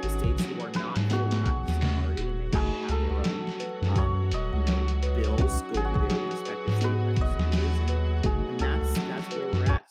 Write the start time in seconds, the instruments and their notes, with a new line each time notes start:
Already playing: string section F#3 F#4, felt piano C#4 D#4 F#4 B4, santur G#4 C#5
0.03 analog synth bass G#1, closed hi-hat
0.24 analog synth bass G#1, kick
0.38 snare, closed hi-hat
0.60 closed hi-hat
0.74 santur B4, snare, closed hi-hat
0.96 analog synth bass G#2, snare, closed hi-hat
1.10 felt piano B3 D#4 F#4 G#4, santur F#4, snare, closed hi-hat
1.31 snare, closed hi-hat
1.45 analog synth bass B1, kick, closed hi-hat
1.68 analog synth bass D#2, snare
1.81 snare, open hi-hat
2.17 analog synth bass D#1, closed hi-hat
2.52 analog synth bass F#1, string section F#3 F#4, felt piano A3 D#4 F#4, music box F#4, santur G#4, kick, closed hi-hat, crash
2.89 analog synth bass C#2, santur A4, closed hi-hat
3.10 analog synth bass C#2, music box F#5
3.24 snare, closed hi-hat
3.47 snare
3.60 music box B4, closed hi-hat
3.82 analog synth bass F#2, snare
3.96 music box F#4, santur C#5, kick, closed hi-hat
4.31 analog synth bass D#1, santur D#5, closed hi-hat
4.53 analog synth bass C#2, music box F#5
4.67 snare, closed hi-hat
4.88 closed hi-hat
5.03 music box B4, closed hi-hat
5.24 closed hi-hat
5.38 analog synth bass C#2, felt piano C#4 D#4 F#4 B4, music box F#4, santur F#4, kick, closed hi-hat
5.74 analog synth bass G#1, santur G#4, closed hi-hat
5.85 santur F#4
5.94 analog synth bass G#1, santur G#4, music box F#5, kick
6.10 snare, closed hi-hat
6.31 closed hi-hat
6.45 music box B4, closed hi-hat
6.67 analog synth bass G#2, snare
6.81 felt piano B3 D#4 F#4 G#4, music box F#4, santur B4, closed hi-hat
7.16 analog synth bass F#1, kick, closed hi-hat
7.21 santur D#5
7.39 analog synth bass D#2, music box F#5, snare
7.52 snare, open hi-hat
7.88 music box B4, closed hi-hat
8.23 analog synth bass F#1, felt piano A3 D#4 F#4, music box F#4, santur G#4, kick, closed hi-hat
8.59 analog synth bass C#2, santur A4, closed hi-hat
8.81 analog synth bass C#2, music box F#5
8.95 snare, closed hi-hat
9.18 snare
9.31 music box B4, closed hi-hat
9.53 analog synth bass F#2, snare
9.66 music box F#4, santur C#5, kick, closed hi-hat